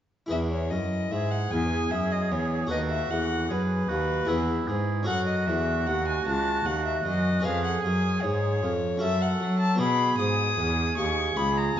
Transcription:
0.26 cello E2, harpsichord E4 G#4 B4
0.31 harpsichord E2, violin E5
0.51 violin C#5
0.70 cello F#2, harpsichord F#2, violin D#5
1.11 cello G#2, harpsichord G#2, oboe G#4, violin E5
1.31 violin F#5
1.51 cello E2, harpsichord E2, violin G#5
1.91 cello F#2, harpsichord F#2, violin E5
2.12 violin D#5
2.31 cello E2, harpsichord E2, violin C#5
2.67 harpsichord F#4 A4 B4, oboe F#4
2.71 cello D#2, harpsichord D#2, violin D#5
2.91 violin E5
3.10 cello E2, harpsichord E2, violin F#5
3.49 cello F#2, harpsichord F#2, oboe G#4, violin B4
3.88 cello D#2, harpsichord D#2, oboe F#4
4.25 cello E2, harpsichord E4 G#4 B4, oboe E4
4.30 harpsichord E2
4.67 cello G#2, harpsichord G#2, oboe G#4
5.03 cello F#2, harpsichord C#4 F#4 A4, oboe F#4
5.07 harpsichord F#2, violin F#5
5.27 violin D#5
5.47 cello E2, harpsichord E2, violin E5
5.87 cello D#2, harpsichord D#2, violin F#5
6.08 violin G#5
6.27 cello C#2, harpsichord C#2, violin A5
6.65 harpsichord D#2, cello D#2, violin F#5
6.85 violin E5
7.05 cello F#2, harpsichord F#2, violin D#5
7.40 harpsichord C#4 G#4 B4
7.45 harpsichord F2, cello F2, oboe G#4, violin F5
7.65 violin F#5
7.83 cello F#2, harpsichord F#2, violin G#5
8.22 harpsichord G#2, cello G#2, violin C#5
8.62 cello F2, harpsichord F2
8.97 harpsichord C#4 F#4 A4, oboe A4
9.02 harpsichord F#2, cello F#2, violin E5
9.22 violin F#5
9.40 harpsichord F#3, cello F#3
9.60 violin A5
9.75 harpsichord B3 F#4 B4, oboe G#4
9.79 harpsichord B2, cello B2, violin B5
10.18 harpsichord G#2, cello G#2, violin D#6
10.58 harpsichord E2, cello E2
10.97 harpsichord D#2, cello D#2, violin C#6
11.36 harpsichord C#2, cello C#2, violin B5
11.57 violin A#5
11.76 harpsichord E2, cello E2

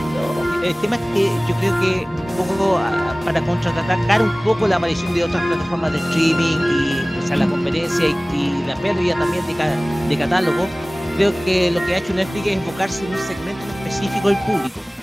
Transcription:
Already playing: cello section D#2, double bass section D#2, harp D#3 F3 D#4 F5, viola section F3 F4, french horn section A#3 F4, violin section F5 C6
0.02 harp F4, violin section F4
0.21 violin section A#4, harp D#5
0.41 clarinet F4, oboe F5, harp F5, flute F6
0.45 violin section F4
0.63 violin section D#4, harp D#5
0.83 double bass section A#1, cello section A#2, violin section A#3 A#5, harp F5
1.04 violin section D#4, harp F4
1.25 harp D#4, violin section F4
1.46 harp F3, violin section A#4
1.66 harp D#4, clarinet F4, violin section F4, oboe F5, flute F6
1.87 harp F3, violin section D#4
2.08 double bass section D#2, cello section D#2, harp D#3, violin section A#3 A#5
2.28 harp D#4, violin section D#4
2.49 harp F4, violin section F4
2.70 violin section A#4, harp D#5
2.91 clarinet F4, violin section F4, harp F5, oboe F5, flute F6
3.11 harp D#5
3.15 violin section D#4
3.32 double bass section A#1, cello section A#2, violin section A#3 A#5, harp F5
3.53 violin section D#4, harp F4
3.74 harp D#4, violin section F4
3.95 harp F3, violin section A#4
4.15 harp D#4, violin section F4 C#6, clarinet F4, oboe F5, flute F6
4.36 harp F3, violin section D#4
4.55 double bass section F1, cello section F2, viola section D#3 F4, harp F3, french horn section G#3 F4, violin section C5 F5 D#6
4.76 viola section F3 D#4, harp C4, violin section G#4 D#5
4.96 viola section D#3 F4, harp G#4, violin section C5 F5
5.18 viola section F3 D#4, violin section G#4 D#5
5.38 viola section D#3 F4, clarinet F4, violin section C5 F5, harp F5, oboe F5, flute G#6
5.58 viola section F3 D#4, violin section G#4 D#5, harp G#5
5.78 viola section D#3 F4, violin section C5 F5 F6, harp F5
5.98 viola section F3 D#4, violin section G#4 D#5, harp G#4
6.20 viola section D#3 F4, harp F4, violin section C5 F5
6.40 viola section F3 D#4, harp G#3, violin section G#4 D#5
6.62 viola section D#3 F4, harp C4, clarinet F4, violin section C5 F5 G#6, oboe F5, flute G#6
6.84 viola section F3 D#4, harp G#3, violin section G#4 D#5
7.05 viola section D#3 F4, harp F3, violin section C5 F5 F6
7.27 viola section F3 D#4, harp C4, violin section G#4 D#5
7.47 viola section D#3 F4, harp G#4, violin section C5 F5
7.68 viola section F3 D#4, violin section G#4 D#5
7.89 viola section D#3 F4, clarinet F4, violin section C5 F5 C#6, oboe F5, harp F5, flute G#6
8.10 viola section F3 D#4, violin section G#4 D#5, harp G#5
8.31 viola section D#3 F4, violin section C5 F5 A#5, harp F5
8.53 viola section F3 D#4, violin section G#4 D#5, harp G#4
8.73 viola section D#3 F4, harp F4, violin section C5 F5
8.95 viola section F3 D#4, harp G#3, violin section G#4 D#5
9.15 viola section D#3 F4, harp C4, clarinet F4, violin section C5 F5, oboe F5, flute G#6
9.36 viola section F3 D#4, harp G#3, violin section G#4 D#5
9.55 cello section D#2, double bass section D#2, viola section D#3 F4, harp D#3, french horn section A#3 F4, violin section D#5 F5 G#5
9.78 viola section F3 D#4, harp D#4, violin section A#4 D#5
10.00 viola section D#3 F4, harp A#4, violin section D#5 F5 G5
10.21 viola section F3 D#4, violin section A#4 D#5, harp D#5
10.43 viola section D#3 F4, clarinet F4, violin section D#5 F5, oboe F5, harp F5, flute A#6
10.65 viola section F3 D#4, violin section A#4 D#5, harp A#5
10.86 viola section D#3 F4, french horn section A#3 F4, violin section D#5 F5, harp F5
11.09 viola section F3 D#4, violin section A#4 D#5, harp A#4
11.30 viola section D#3 F4, harp F4, violin section D#5 F5
11.52 viola section F3 D#4, harp A#3, violin section A#4 D#5
11.74 viola section D#3 F4, harp D#4, clarinet F4, violin section D#5 F5, oboe F5, flute A#6
11.96 viola section F3 D#4, harp A#3, violin section A#4 D#5
12.19 double bass section C2, cello section C2, harp C3, viola section E3 E4, french horn section A#3 E4, violin section G4 C5 G5
12.42 viola section G3 G4, harp A#3, violin section A#4 E5
12.65 viola section E3 E4, violin section G4 C5, harp G4
12.89 viola section G3 G4, violin section A#4 E5, harp A#4
13.12 viola section E3 E4, violin section G4 C5, clarinet G4, oboe E5, harp E5, flute A#6
13.35 viola section G3 G4, violin section A#4 E5, harp G5
13.58 viola section E3 E4, violin section G4 C5 G5, harp E5, flute G5
13.80 viola section G3 G4, harp G4, violin section A#4 E5
14.05 viola section E3 E4, harp E4, violin section G4 C5
14.28 harp G3, viola section G3 G4, violin section A#4 E5
14.53 viola section E3 E4, harp A#3, violin section G4 C5, clarinet G4, oboe E5

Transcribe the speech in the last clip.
El tema es que yo creo que un poco ah, para contraatacar un poco la aparición de otras plataformas de streaming y o sea, la competencia y, y la pérdida también de, ca- de catálogo, creo que lo que ha hecho Netflix es enfocarse en un segmento en específico del público.